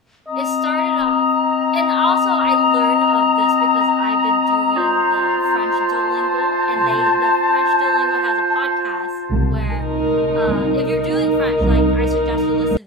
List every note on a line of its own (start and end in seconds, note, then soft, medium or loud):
0.28 4.78 C4 soft
0.28 4.78 D#5 soft
0.28 5.90 A#5 soft
4.77 9.00 F4 medium
4.77 9.00 C5 soft
5.89 9.01 A5 soft
9.33 10.33 C2 soft
9.33 10.06 C2 soft
9.71 10.84 D#4 soft
9.71 10.84 A#4 soft
10.47 11.46 C2 soft
10.86 11.97 D#4 soft
10.86 11.97 A#4 soft
11.61 12.59 C2 soft
11.61 12.33 C2 soft
12.00 12.77 D#4 soft
12.00 12.77 A#4 soft
12.74 12.77 C2 soft